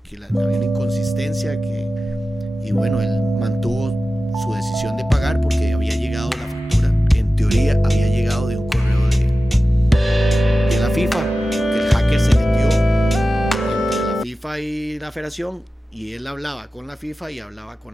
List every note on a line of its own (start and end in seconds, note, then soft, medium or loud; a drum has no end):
0.29 2.67 A2 medium
0.29 2.68 G3 medium
0.33 2.69 C4 medium
0.33 2.69 B4 medium
0.33 2.70 D5 medium
2.70 5.07 A2 medium
2.70 5.08 G3 medium
2.74 5.09 C4 medium
2.74 5.10 B4 medium
2.78 4.73 E5 medium
4.34 4.70 A5 medium
4.74 5.10 E5 medium
5.09 6.68 D2 medium
5.09 7.47 D3 medium
5.09 7.48 C4 medium
5.09 kick medium
5.09 closed hi-hat medium
5.15 5.20 E4 soft
5.15 7.51 E5 medium
5.21 7.50 F4 medium
5.51 closed hi-hat soft
5.90 closed hi-hat soft
6.32 finger snap medium
6.32 closed hi-hat medium
6.71 7.08 A1 medium
6.71 closed hi-hat soft
7.10 7.48 G#1 medium
7.10 kick medium
7.10 closed hi-hat soft
7.50 8.69 G1 medium
7.50 9.87 G3 medium
7.50 9.88 F4 medium
7.50 closed hi-hat medium
7.54 9.89 A4 medium
7.54 9.90 B4 medium
7.54 9.91 E5 medium
7.90 closed hi-hat soft
8.30 closed hi-hat soft
8.72 9.49 B1 medium
8.72 finger snap medium
8.72 closed hi-hat medium
9.11 closed hi-hat soft
9.51 9.89 A#1 medium
9.51 closed hi-hat soft
9.90 11.88 A1 medium
9.90 14.23 G3 medium
9.90 14.23 A3 medium
9.90 10.75 A3 medium
9.90 14.23 C4 medium
9.90 10.76 G4 medium
9.90 10.76 B4 medium
9.90 10.76 C5 medium
9.90 kick loud
9.90 crash medium
9.95 10.77 D5 loud
10.31 closed hi-hat soft
10.71 closed hi-hat soft
11.12 11.95 A3 medium
11.12 11.96 B4 medium
11.12 11.97 C5 medium
11.12 11.20 D5 medium
11.12 clap loud
11.12 closed hi-hat medium
11.18 12.38 D4 medium
11.22 12.00 E5 medium
11.52 closed hi-hat soft
11.91 12.28 A#1 medium
11.91 kick medium
11.91 closed hi-hat soft
12.32 14.23 A1 medium
12.32 13.15 A3 medium
12.32 13.16 G4 medium
12.32 13.16 B4 medium
12.32 13.17 C5 medium
12.32 kick loud
12.32 closed hi-hat medium
12.36 13.16 E4 medium
12.36 13.17 E5 medium
12.71 closed hi-hat soft
13.11 13.56 G4 medium
13.11 closed hi-hat soft
13.51 14.23 A3 medium
13.51 14.23 G4 medium
13.51 14.23 A4 medium
13.51 14.23 B4 medium
13.51 14.23 C5 medium
13.51 clap loud
13.51 closed hi-hat medium
13.55 13.60 C#5 medium
13.61 14.23 D5 medium
13.92 closed hi-hat medium